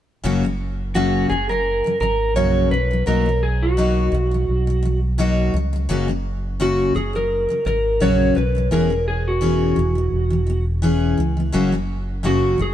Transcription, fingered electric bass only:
0.24 1.26 F#1 medium
1.30 1.81 F#1 medium
2.01 2.36 G#1 medium
2.36 2.68 A#1 medium
2.72 3.04 B1 medium
3.07 4.09 B1 medium
4.12 4.45 B1 medium
4.48 5.50 B1 medium
5.54 5.86 C#2 medium
5.89 6.91 F#1 medium
6.95 7.46 F#1 medium
7.66 7.98 G#1 medium
8.01 8.33 A#1 medium
8.36 8.69 B1 medium
8.71 9.73 E1 medium
9.77 10.10 E1 medium
10.12 11.14 E1 medium
11.18 11.51 C#2 medium
11.54 12.56 F#1 medium
12.59 12.73 F#1 medium

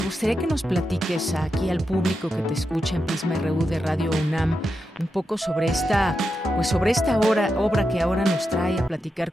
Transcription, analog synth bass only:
0.24 0.43 E2 medium
0.50 0.56 B2 soft
0.64 0.73 B2 loud
0.90 0.99 F#2 medium
1.28 1.47 F2 medium
1.54 1.83 E2 loud
1.93 2.12 F#2 medium
2.31 2.50 A2 loud
2.57 2.63 E3 soft
2.71 2.80 E3 medium
2.96 3.05 E2 medium
3.35 4.01 F#2 loud
4.00 4.19 E2 medium
4.38 4.57 F#2 loud
5.67 5.86 F#1 loud
5.93 6.12 F#1 medium
6.45 6.64 C#2 loud
6.71 6.90 F#2 loud
7.10 7.19 F#1 medium
7.48 7.67 C2 medium
7.74 7.93 B1 loud
8.00 8.19 B1 loud
8.52 8.71 E2 medium
8.78 8.88 B2 loud

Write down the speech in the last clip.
gustaría que nos platiques aquí al público que te escucha en Prisma RU de Radio UNAM un poco sobre esta, pues sobre esta obra, obra que ahora nos trae a platicar